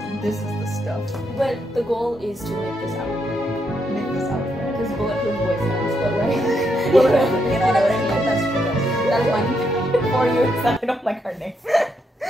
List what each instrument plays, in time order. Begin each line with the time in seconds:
Already playing: double bass section G#1, harp G#2 G#3 D#4 C5, cello section G#2, violin section G#5
0.00 viola section G#3 C4, violin section G#4 D#5
0.20 viola section C4 D#4, violin section C5 A#5
0.43 viola section G#3 C4, violin section G#4 D#5 G#5
0.64 viola section C4 D#4, violin section C5
0.85 viola section G#3 C4, violin section G#4 C5 D#5
0.91 harp E2
0.96 harp G#3 E4
1.04 harp B4, violin section B4
1.10 double bass section E1, cello section E2, viola section B3 E4, violin section B4
1.30 viola section G#3 B3, violin section G#4 E5
1.52 viola section B3 E4, violin section B4
1.76 viola section G#3 B3, violin section G#4
1.97 viola section B3 E4, violin section A4
2.19 viola section G#3 B3, violin section B4
2.40 double bass section A1, tuba A1, harp A2, viola section C#4, violin section E4 A4, trumpet section A4, cello section A4
2.62 harp A3, viola section E4
2.83 double bass section A1, tuba A1, viola section B3, harp C#5
3.04 tuba A1, double bass section A1, viola section C#4, violin section E4 G#4, cello section G#4, trumpet section G#4, harp E5
3.25 tuba A1, double bass section A1, harp C#5
3.46 double bass section A1, tuba A1, harp E4
3.67 tuba F#1, double bass section F#1, harp F#2, viola section A#3, violin section C#4 F#4, cello section F#4, trumpet section F#4
3.88 harp A#3, viola section B3
4.09 double bass section F#1, tuba F#1, viola section C#4, harp C#5
4.30 tuba F#1, double bass section F#1, violin section A#3 C#4, viola section A#3, cello section C#4, trumpet section C#4
4.53 double bass section F#1, tuba F#1, viola section B3
4.73 tuba F#1, double bass section F#1, viola section A#3, harp F#4
4.94 tuba A1, double bass section A1, harp A2, viola section A3, violin section A4 C#5, cello section C#5, trumpet section C#5
5.16 harp C#4
5.38 tuba A1, double bass section A1
5.57 double bass section A1, tuba A1, viola section F#4, violin section G#4 B4, cello section B4, trumpet section B4, harp E5
5.79 tuba A1, double bass section A1, viola section E4, harp C#5
6.00 tuba A1, double bass section A1, viola section D4, harp E4
6.21 tuba F#1, double bass section F#1, harp F#2, viola section C#4, violin section F#4 A#4, trumpet section A#4, cello section A#4
6.42 viola section C#4, harp C#4
6.63 tuba F#1, double bass section F#1, viola section B3, harp C#5
6.84 tuba F#1, double bass section F#1, viola section A#3, violin section C#4 F#4, trumpet section F#4, cello section F#4, harp F#5
7.05 tuba F#1, double bass section F#1, harp C#5
7.26 tuba F#1, double bass section F#1, harp F#4, violin section F#4 A#4, trumpet section A#4, cello section A#4
7.47 tuba A1, double bass section A1, harp A2, viola section A3, violin section A4 C#5, cello section C#5, trumpet section C#5
7.68 harp C#4
7.89 tuba A1, double bass section A1, violin section A4 C#5, harp C#5, trumpet section C#5, cello section C#5
8.11 double bass section A1, tuba A1, viola section C#4, violin section C#5 E5, cello section E5, trumpet section E5, harp E5
8.32 tuba A1, double bass section A1, harp C#5
8.53 tuba A1, double bass section A1, harp E4, violin section B4 D5, trumpet section D5, cello section D5
8.73 tuba F#1, double bass section F#1, harp F#2, viola section A#3, violin section A#4 C#5, cello section C#5, trumpet section C#5
8.95 harp C#4
9.15 tuba F#1, double bass section F#1, violin section G#4 B4, harp A#4, cello section B4, trumpet section B4
9.37 double bass section F#1, tuba F#1, violin section F#4 A#4, viola section F#4, trumpet section A#4, cello section A#4, harp F#5
9.58 double bass section F#1, tuba F#1, harp A#4
9.78 double bass section F#1, tuba F#1, harp F#4
10.01 double bass section A1, tuba A1, timpani A2, harp A2, viola section E4, violin section E4 A4, cello section A4, trumpet section A4
10.22 harp C#4
10.44 tuba A1, double bass section A1, violin section G#4 B4, harp A4, cello section B4, trumpet section B4
10.64 double bass section A1, tuba A1, viola section C#4, violin section E4 A4, trumpet section A4, cello section A4, harp E5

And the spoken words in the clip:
this is the stuff But the goal is to make this our brand. make this our brand Because bulletproof Boy Scouts, but like, Well, you know, you know what, I mean? mean? That's true. That is true. That is my confession for you. Is that I don't like our name.